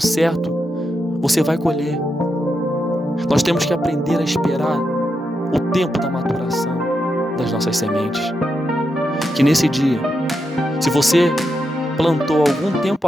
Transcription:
<<
  \new Staff \with { instrumentName = "Analog synth lead" } { \time 4/4 \key bes \major \tempo 4 = 111 a'8 c''4 r4 d''16 r16 f''16 r16 g''16 r16 | bes'8 c''4 r4 d''8 f''16 r16 d''16 r16 | bes'8 c''4 r4 d''16 r16 f''16 r16 g''16 r16 | bes'8 c''4 r4 d''8 f''16 r16 ees''16 r16 |
bes'8 d''4 r4 ees''16 r16 f''16 r16 g''16 r16 | bes'8 c''4 r4 d''8 ees''16 r16 d''16 r16 | }
  \new Staff \with { instrumentName = "Ambient pad" } { \time 4/4 \key bes \major << { <d a'>1~ | <d a'>2.~ <d a'>8 <f g'>8~ | <f g'>1~ | <f g'>2.~ <f g'>8 <ees bes'>8~ |
<ees bes'>1~ | <ees bes'>2.~ <ees bes'>8 r8 | } \\ { bes1~ | bes1~ | bes1~ | bes2.~ bes8 c'8~ |
c'1~ | c'2.~ c'8 r8 | } >> }
  \new Staff \with { instrumentName = "Synth keys" } { \time 4/4 \key bes \major <f bes d' a'>1 | <f bes d' c''>2.~ <f bes d' c''>8 <f bes d' g'>8~ | <f bes d' g'>2.~ <f bes d' g'>8 <f bes d' g'>8~ | <f bes d' g'>2.~ <f bes d' g'>8 <ees bes c' g'>8~ |
<ees bes c' g'>2.~ <ees bes c' g'>8 <ees bes c' g'>8~ | <ees bes c' g'>2.~ <ees bes c' g'>8 <d a c' f'>8 | }
  \new DrumStaff \with { instrumentName = "Drums" } \drummode { \time 4/4 r4 r4 r4 r4 | r4 r4 r4 r4 | r4 r4 r4 r4 | r4 r4 r4 r4 |
r4 <hc sn>4 r4 <hc sn>4 | r4 <hc sn>4 r4 <hc sn>4 | }
>>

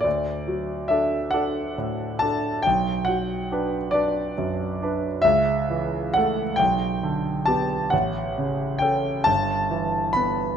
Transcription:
\new Staff \with { instrumentName = "Grand piano" } { \time 12/8 \key d \major \tempo 4. = 45 << { d''4 e''8 fis''4 a''8 g''8 fis''4 d''4. | e''4 fis''8 g''4 a''8 fis''4 g''8 a''4 b''8 | } \\ { d,8 fis8 <d' a'>8 <d' a'>8 a,8 <d' a'>8 b,,8 fis8 <d' b'>8 <d' b'>8 fis,8 <d' b'>8 | cis,8 e8 <a a'>8 b,,8 d8 <b g'>8 a,,8 cis8 <cis' a'>8 g,,8 e8 <b b'>8 | } >> }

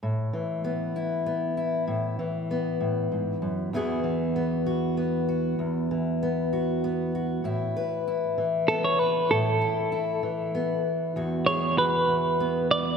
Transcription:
<<
  \new Staff \with { instrumentName = "Clean electric guitar" } { \time 6/8 \key e \mixolydian \tempo 4. = 65 r2. | r2. | r2. | r2. |
r2 a'16 cis''16 b'8 | a'2~ a'8 r8 | r8 cis''8 b'4. d''8 | }
  \new Staff \with { instrumentName = "Steel-string acoustic guitar" } { \time 6/8 \key e \mixolydian << { r4 b8 e'8 b8 e'8 | r4 b2 | <e b fis' gis'>4 b8 fis'8 b8 fis'8 | r4 b8 fis'8 b8 fis'8 |
e'8 b'8 e'4 b4 | e'8 e'8 e'4 b4 | fis'8 gis'8 fis'4 b4 | } \\ { a,8 e2~ e8 | a,8 e4 a,8 gis,8 fis,8 | e,8 e2~ e8 | e,8 e2~ e8 |
a,4. e4. | a,4. e4. | e,4. e4. | } >> }
>>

